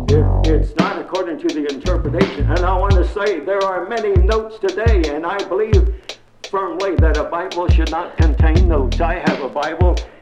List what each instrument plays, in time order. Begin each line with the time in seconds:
0.08 upright bass F#1, closed hi-hat
0.44 closed hi-hat
0.79 snare, closed hi-hat
1.15 closed hi-hat
1.49 closed hi-hat
1.69 closed hi-hat
1.85 upright bass A1, closed hi-hat
2.05 upright bass B1
2.21 snare, closed hi-hat
2.40 upright bass A1
2.55 upright bass F#1, closed hi-hat
2.90 kick, closed hi-hat
3.26 closed hi-hat
3.61 closed hi-hat
3.97 closed hi-hat
4.16 kick
4.32 closed hi-hat
4.69 closed hi-hat
4.86 kick, closed hi-hat
5.04 closed hi-hat
5.39 closed hi-hat
5.73 kick, closed hi-hat
6.09 closed hi-hat
6.44 closed hi-hat
6.80 closed hi-hat
6.98 kick
7.15 closed hi-hat
7.51 closed hi-hat
7.69 kick, closed hi-hat
7.87 closed hi-hat
8.20 kick, closed hi-hat
8.40 kick
8.55 upright bass E1, kick, closed hi-hat
8.92 closed hi-hat
9.27 snare, closed hi-hat
9.63 closed hi-hat
9.81 kick
9.97 closed hi-hat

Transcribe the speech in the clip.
If it's not according to the interpretation. And I want to say there are many notes today, and I believe firmly that a Bible should not contain notes. I have a Bible